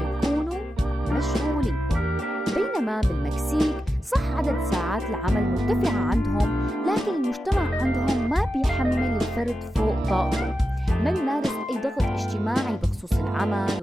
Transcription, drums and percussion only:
0.22 snare, closed hi-hat
0.51 closed hi-hat
0.79 kick, closed hi-hat
1.06 closed hi-hat
1.34 snare, closed hi-hat
1.63 kick, closed hi-hat
1.90 kick, closed hi-hat
2.19 closed hi-hat
2.46 snare, closed hi-hat
2.75 closed hi-hat
3.03 kick, closed hi-hat
3.31 snare, closed hi-hat
3.60 snare, closed hi-hat
3.87 kick, closed hi-hat
4.15 kick, closed hi-hat
4.44 closed hi-hat
4.72 snare, closed hi-hat
5.00 closed hi-hat
5.28 kick, closed hi-hat
5.56 snare, closed hi-hat
5.84 snare, closed hi-hat
6.12 kick, closed hi-hat
6.40 kick, closed hi-hat
6.68 closed hi-hat
6.96 snare, closed hi-hat
7.24 closed hi-hat
7.51 kick, closed hi-hat
7.79 closed hi-hat
8.08 snare, closed hi-hat
8.36 kick, closed hi-hat
8.64 kick, closed hi-hat
8.92 closed hi-hat
9.20 snare, closed hi-hat
9.48 closed hi-hat
9.76 kick, closed hi-hat
10.04 snare, closed hi-hat
10.31 snare, closed hi-hat
10.59 kick, closed hi-hat
10.87 kick, closed hi-hat
11.16 closed hi-hat
11.44 snare, closed hi-hat
11.72 closed hi-hat
12.00 kick, closed hi-hat
12.28 closed hi-hat
12.55 snare, closed hi-hat
12.84 kick, closed hi-hat
13.12 kick, closed hi-hat
13.39 closed hi-hat
13.68 snare, closed hi-hat

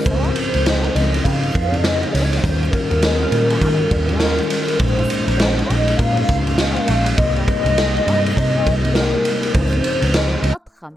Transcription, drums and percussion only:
0.06 kick, ride
0.24 ride
0.36 ride
0.54 ride
0.66 snare, ride
0.84 ride
0.96 ride
1.14 ride
1.25 kick, ride
1.43 ride
1.55 kick, ride
1.74 ride
1.84 snare, ride
2.03 ride
2.15 snare, open hi-hat, ride
2.33 ride
2.44 kick, hi-hat pedal, ride
2.63 ride
2.73 kick, ride
2.91 ride
3.02 snare, ride
3.32 ride
3.50 ride
3.61 kick, ride
3.91 kick, ride
4.09 ride
4.20 snare, ride
4.38 ride
4.50 snare, ride
4.68 ride
4.79 kick, ride
4.99 ride
5.10 ride
5.28 ride
5.40 snare, ride
5.59 ride
5.70 ride
5.88 ride
5.99 kick, ride
6.17 ride
6.29 kick, ride
6.47 ride
6.58 snare, ride
6.76 ride
6.88 ride
7.06 ride
7.18 kick, ride
7.36 ride
7.48 kick, ride
7.66 ride
7.78 snare, ride
7.97 ride
8.08 ride
8.26 ride
8.37 kick, ride
8.67 kick, ride
8.85 ride
8.95 snare, ride
9.25 ride
9.43 ride
9.54 kick, ride
9.73 ride
9.84 ride
10.02 ride
10.14 snare, ride
10.44 ride

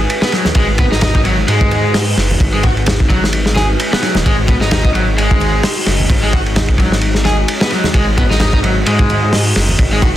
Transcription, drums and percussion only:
0.10 ride
0.22 snare
0.32 snare, ride
0.45 snare, high conga
0.55 kick, ride
0.78 kick, ride, low conga
0.92 snare
1.01 snare, ride, high conga
1.15 kick
1.25 ride
1.48 ride
1.61 kick
1.71 ride, high conga
1.94 snare, open hi-hat
2.17 snare, ride
2.31 high conga
2.40 kick, ride
2.63 kick, ride, low conga
2.77 ride
2.86 snare, ride, high conga
3.00 kick
3.10 kick, ride
3.24 snare
3.33 ride
3.46 snare
3.56 snare, ride, high conga
3.80 ride
3.93 snare
4.03 snare, ride
4.15 snare, high conga
4.26 kick, ride
4.47 kick, ride, low conga
4.61 snare
4.71 snare, ride, high conga
4.85 kick
4.95 ride
5.18 ride
5.31 kick
5.40 ride, high conga
5.63 snare, open hi-hat
5.86 snare, ride
6.00 high conga
6.10 kick, ride
6.33 kick, ride, low conga
6.46 ride
6.56 snare, ride, high conga
6.69 kick
6.78 kick, ride
6.92 snare
7.01 ride
7.15 snare
7.25 snare, ride, high conga
7.48 ride
7.61 snare
7.70 snare, ride
7.84 snare, high conga
7.94 kick, ride
8.18 kick, ride, low conga
8.31 snare
8.40 snare, ride, high conga
8.53 kick
8.64 ride
8.86 ride
8.99 kick
9.09 ride, high conga
9.33 snare, open hi-hat
9.56 snare, ride
9.69 high conga
9.79 kick, ride
10.02 kick, ride, low conga

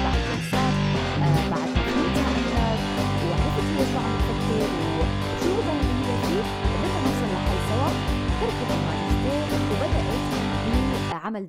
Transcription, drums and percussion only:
0.13 kick, crash
0.24 snare
0.34 crash
0.53 snare, tambourine, crash
0.74 crash
0.95 snare
1.05 snare
1.25 snare
1.34 snare, tambourine
1.55 snare
1.65 snare
1.76 kick
1.87 snare
1.96 snare
2.16 snare, tambourine
2.27 snare
2.36 snare
2.47 snare
2.57 kick, crash, tambourine
2.77 open hi-hat, tambourine
2.97 snare, open hi-hat, tambourine
3.17 open hi-hat, tambourine
3.37 kick, open hi-hat, tambourine
3.59 open hi-hat, tambourine
3.79 snare, open hi-hat, tambourine
3.99 open hi-hat, tambourine
4.19 kick, open hi-hat, tambourine
4.40 open hi-hat, tambourine
4.60 snare, open hi-hat, tambourine
4.80 open hi-hat, tambourine
5.01 kick, open hi-hat, tambourine
5.21 open hi-hat, tambourine
5.41 snare, open hi-hat, tambourine
5.61 open hi-hat, tambourine
5.82 kick, open hi-hat, tambourine
6.03 open hi-hat, tambourine
6.23 snare, open hi-hat, tambourine
6.44 open hi-hat, tambourine
6.64 kick, open hi-hat, tambourine
6.84 open hi-hat, tambourine
7.05 snare, open hi-hat, tambourine
7.26 open hi-hat, tambourine
7.46 kick, open hi-hat, tambourine
7.66 open hi-hat, tambourine
7.87 snare, open hi-hat, tambourine
8.07 kick, open hi-hat, tambourine
8.28 kick, open hi-hat, tambourine
8.49 open hi-hat, tambourine
8.69 snare, open hi-hat, tambourine
8.90 open hi-hat
9.09 kick, open hi-hat, tambourine
9.29 open hi-hat, tambourine
9.49 snare, open hi-hat, tambourine
9.71 open hi-hat, tambourine
9.83 snare
9.92 kick, open hi-hat, tambourine
10.11 open hi-hat, tambourine
10.31 snare, open hi-hat, tambourine
10.53 open hi-hat, tambourine
10.73 kick, open hi-hat, tambourine
10.94 open hi-hat, tambourine

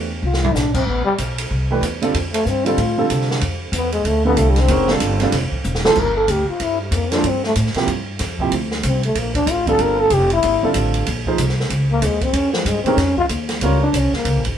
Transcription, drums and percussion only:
0.33 snare
0.44 floor tom
0.55 snare, hi-hat pedal
0.74 kick, crash
1.18 hi-hat pedal, ride
1.38 ride
1.83 hi-hat pedal, ride
2.02 ride
2.14 ride
2.34 ride
2.46 hi-hat pedal
2.66 ride
2.78 ride
3.10 hi-hat pedal, ride
3.21 snare
3.31 snare
3.41 ride
3.73 hi-hat pedal, ride
3.92 ride
4.05 ride
4.37 hi-hat pedal, ride
4.56 snare, ride
4.68 ride
4.88 snare
5.00 hi-hat pedal, ride
5.20 snare, ride
5.32 snare, ride
5.52 kick
5.64 hi-hat pedal
5.75 snare
5.85 snare
5.95 kick, crash
6.28 hi-hat pedal, ride
6.60 ride
6.92 hi-hat pedal, ride
7.12 snare, ride
7.24 ride
7.44 snare
7.56 hi-hat pedal, ride
7.66 snare
7.74 snare, ride
7.88 ride
8.19 snare, hi-hat pedal, ride
8.39 kick
8.52 ride
8.71 snare
8.83 hi-hat pedal, ride
9.03 ride
9.15 ride
9.35 kick, ride
9.47 hi-hat pedal, ride
9.67 kick, ride
9.79 ride
10.10 hi-hat pedal, ride
10.30 ride
10.43 ride
10.74 hi-hat pedal, ride
10.94 ride
11.07 ride
11.26 kick
11.38 hi-hat pedal, ride
11.49 snare
11.60 snare
11.70 ride
12.02 hi-hat pedal, ride
12.21 kick, ride
12.33 ride
12.53 snare
12.66 hi-hat pedal, ride
12.86 ride
12.98 snare, ride
13.17 kick
13.29 hi-hat pedal, ride
13.49 snare, ride
13.61 ride
13.94 hi-hat pedal, ride
14.13 snare
14.25 ride
14.45 ride

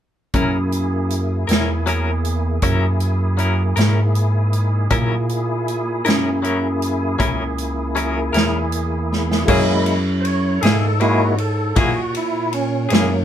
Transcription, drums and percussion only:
0.33 kick, closed hi-hat
0.72 closed hi-hat
1.10 closed hi-hat
1.49 snare, closed hi-hat
1.87 closed hi-hat
2.25 closed hi-hat
2.62 kick, closed hi-hat
3.00 closed hi-hat
3.38 closed hi-hat
3.76 snare, closed hi-hat
4.15 closed hi-hat
4.53 closed hi-hat
4.90 kick, closed hi-hat
5.29 closed hi-hat
5.68 closed hi-hat
6.06 snare, closed hi-hat
6.44 closed hi-hat
6.82 closed hi-hat
7.20 kick, closed hi-hat
7.58 closed hi-hat
7.96 closed hi-hat
8.34 snare, closed hi-hat
8.72 closed hi-hat
9.13 snare
9.32 snare
9.48 kick, crash
9.86 ride
10.25 ride
10.63 snare, ride
11.01 ride
11.38 ride
11.76 kick, ride
12.15 ride
12.53 ride
12.90 snare, ride

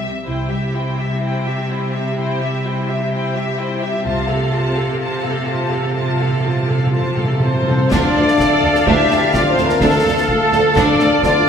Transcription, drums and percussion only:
7.92 concert bass drum, snare, crash
8.28 snare
8.40 concert bass drum, snare
8.75 snare
8.87 concert bass drum
9.11 snare
9.34 concert bass drum, snare
9.58 snare
9.69 snare
9.81 concert bass drum, snare
10.29 concert bass drum
10.52 snare
10.76 concert bass drum, snare
11.00 snare
11.23 concert bass drum, snare

